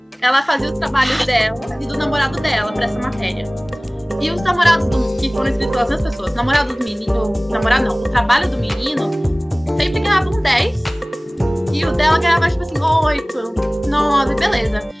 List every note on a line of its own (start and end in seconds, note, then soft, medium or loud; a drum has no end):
0.58 0.82 G#1 medium
0.58 4.88 C3 medium
0.58 1.46 G#3 medium
0.58 4.88 G#3 medium
0.58 4.61 A#3 medium
0.58 4.88 D#4 medium
0.58 1.47 G4 medium
0.58 4.88 G4 medium
0.58 1.47 A#4 medium
0.58 1.48 C5 medium
0.58 shaker medium
0.75 shaker medium
0.86 1.56 G#1 medium
0.86 shaker medium
1.01 shaker soft
1.13 shaker medium
1.29 shaker medium
1.40 cross-stick medium
1.40 shaker medium
1.56 shaker soft
1.67 2.60 G#1 loud
1.67 shaker medium
1.83 shaker soft
1.93 2.60 G#3 medium
1.93 2.61 G4 medium
1.93 2.61 A#4 medium
1.93 2.03 D5 medium
1.93 cross-stick medium
1.93 shaker medium
2.03 2.65 D#5 medium
2.21 shaker medium
2.37 cross-stick medium
2.37 shaker medium
2.48 cross-stick medium
2.48 shaker medium
2.64 shaker medium
2.74 2.99 G#1 medium
2.74 3.62 G#3 medium
2.74 3.63 G4 medium
2.74 3.63 A#4 medium
2.74 3.64 D#5 medium
2.74 shaker medium
2.91 shaker medium
3.02 3.72 G#1 medium
3.02 shaker medium
3.18 shaker medium
3.29 shaker medium
3.45 shaker medium
3.57 shaker medium
3.72 cross-stick medium
3.72 shaker soft
3.83 4.53 G#1 medium
3.83 shaker medium
3.99 shaker medium
4.10 4.63 G#3 medium
4.10 4.63 G4 medium
4.10 4.64 A#4 medium
4.10 4.19 C#5 medium
4.10 cross-stick medium
4.10 shaker medium
4.19 4.69 D5 medium
4.37 4.63 G5 medium
4.37 high tom medium
4.37 shaker medium
4.53 shaker medium
4.64 4.88 G#1 loud
4.64 4.87 G#3 medium
4.64 4.91 A#3 medium
4.64 4.87 G4 medium
4.64 4.88 A#4 medium
4.64 4.88 C5 medium
4.64 4.90 D#5 medium
4.64 mid tom medium
4.64 shaker medium
4.80 floor tom medium
4.80 shaker medium
4.91 5.16 G#1 loud
4.91 5.25 G#3 medium
4.91 5.25 G4 medium
4.91 5.26 A#4 medium
4.91 5.26 C5 medium
4.91 kick loud
4.91 crash loud
4.91 shaker medium
5.08 shaker medium
5.18 5.58 G#1 loud
5.18 open hi-hat medium
5.18 shaker medium
5.34 5.55 G#3 medium
5.34 5.55 G4 medium
5.34 5.56 A#4 medium
5.34 5.56 D5 medium
5.34 shaker medium
5.46 kick medium
5.46 shaker medium
5.60 5.86 G1 medium
5.60 6.47 G#3 medium
5.60 6.47 G4 medium
5.60 6.48 A#4 medium
5.60 5.68 B4 medium
5.60 shaker medium
5.70 6.51 C5 loud
5.70 cross-stick loud
5.70 open hi-hat medium
5.70 shaker medium
5.88 6.23 F1 medium
5.88 shaker soft
6.00 kick loud
6.00 shaker medium
6.16 shaker medium
6.27 6.51 G1 medium
6.27 cross-stick medium
6.27 open hi-hat medium
6.27 shaker medium
6.43 mid tom medium
6.54 kick loud
6.54 clap loud
6.54 shaker medium
6.70 cross-stick loud
6.70 shaker medium
6.81 cross-stick medium
6.81 open hi-hat medium
6.81 shaker loud
6.96 shaker medium
7.07 7.33 G#1 loud
7.07 7.41 G#3 medium
7.07 7.41 G4 medium
7.07 7.42 A#4 medium
7.07 7.42 D5 loud
7.07 kick loud
7.07 shaker medium
7.24 shaker medium
7.35 7.74 G#1 loud
7.35 open hi-hat medium
7.35 shaker medium
7.50 7.71 G#3 medium
7.50 7.71 G4 medium
7.50 7.72 A#4 medium
7.50 7.72 D5 medium
7.50 shaker medium
7.62 kick loud
7.62 shaker medium
7.77 8.02 G1 medium
7.77 8.63 G#3 medium
7.77 8.63 G4 medium
7.77 8.64 A#4 medium
7.77 8.64 C5 loud
7.77 shaker medium
7.89 open hi-hat medium
7.89 shaker medium
8.05 8.40 G#1 medium
8.05 cross-stick medium
8.05 shaker soft
8.16 kick loud
8.16 shaker medium
8.32 shaker medium
8.43 8.68 A#1 loud
8.43 cross-stick medium
8.43 open hi-hat medium
8.43 shaker medium
8.59 mid tom medium
8.70 kick loud
8.70 clap loud
8.70 shaker medium
8.86 cross-stick loud
8.86 shaker medium
8.96 9.51 D#3 medium
8.96 9.51 D4 medium
8.96 9.52 F4 medium
8.96 9.52 G4 loud
8.96 cross-stick loud
8.96 open hi-hat medium
8.96 shaker loud
9.13 shaker medium
9.24 9.49 D#2 loud
9.24 kick loud
9.24 shaker medium
9.40 shaker medium
9.51 9.90 D#2 loud
9.51 open hi-hat medium
9.51 shaker medium
9.66 9.87 D#3 medium
9.66 9.88 D4 medium
9.66 9.88 F4 medium
9.66 9.89 A4 loud
9.66 shaker medium
9.78 kick loud
9.78 shaker medium
9.93 10.19 D2 medium
9.93 10.79 D#3 medium
9.93 10.80 D4 medium
9.93 10.80 F4 medium
9.93 10.81 A4 medium
9.93 shaker medium
10.05 cross-stick loud
10.05 open hi-hat medium
10.05 shaker medium
10.21 10.56 C2 medium
10.21 shaker soft
10.32 kick loud
10.32 shaker medium
10.48 shaker medium
10.59 10.84 D2 medium
10.59 cross-stick medium
10.59 open hi-hat medium
10.59 shaker medium
10.75 mid tom medium
10.86 kick loud
10.86 clap loud
10.86 shaker medium
11.02 cross-stick loud
11.02 shaker medium
11.13 cross-stick medium
11.13 open hi-hat medium
11.13 shaker medium
11.28 shaker medium
11.40 11.65 F#2 loud
11.40 11.73 F#3 medium
11.40 11.74 F4 medium
11.40 11.74 G#4 medium
11.40 11.75 A#4 loud
11.40 kick loud
11.40 shaker medium
11.56 shaker medium
11.67 12.06 F#2 medium
11.67 open hi-hat medium
11.67 shaker medium
11.82 12.03 F#3 medium
11.82 12.04 F4 medium
11.82 12.04 G#4 medium
11.82 12.05 C5 medium
11.82 kick loud
11.82 cross-stick loud
11.82 shaker medium
11.94 kick loud
11.94 shaker medium
12.09 12.35 D#2 medium
12.09 12.96 F4 medium
12.09 12.95 F#4 medium
12.09 12.96 G#4 medium
12.09 12.97 A#4 medium
12.09 shaker medium
12.21 open hi-hat medium
12.21 shaker medium
12.37 12.72 F2 medium
12.37 cross-stick medium
12.37 shaker soft
12.48 kick loud
12.48 shaker medium
12.64 shaker medium
12.75 13.00 F#2 medium
12.75 cross-stick medium
12.75 open hi-hat medium
12.75 shaker medium
12.91 mid tom medium
12.91 shaker medium
13.02 kick loud
13.02 shaker medium
13.18 cross-stick loud
13.18 shaker medium
13.29 cross-stick medium
13.29 open hi-hat medium
13.29 shaker loud
13.45 shaker medium
13.56 13.81 G#1 loud
13.56 13.89 G#3 medium
13.56 13.90 G4 medium
13.56 13.90 A#4 medium
13.56 13.91 C5 loud
13.56 shaker medium
13.72 shaker medium
13.83 14.23 G#1 loud
13.83 open hi-hat medium
13.83 shaker medium
13.98 14.20 G#3 medium
13.98 14.20 G4 medium
13.98 14.21 A#4 medium
13.98 14.21 D5 medium
13.98 shaker medium
14.10 shaker medium
14.25 14.51 G1 medium
14.25 14.91 G#3 medium
14.25 14.91 G4 medium
14.25 14.91 A#4 medium
14.25 14.91 C5 loud
14.25 shaker medium
14.38 cross-stick loud
14.38 open hi-hat medium
14.38 shaker loud
14.53 14.88 F1 loud
14.53 shaker soft
14.65 kick loud
14.65 shaker medium
14.81 shaker medium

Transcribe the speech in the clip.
Ela fazia os trabalhos dela e do namorado dela para essa matéria. E os namorados do, que foram escritos pelas mesmas pessoas, namorado do menino, namorado não, o trabalho do menino sempre ganhava um 10. E o dela ganhava, tipo assim, 8, 9, beleza.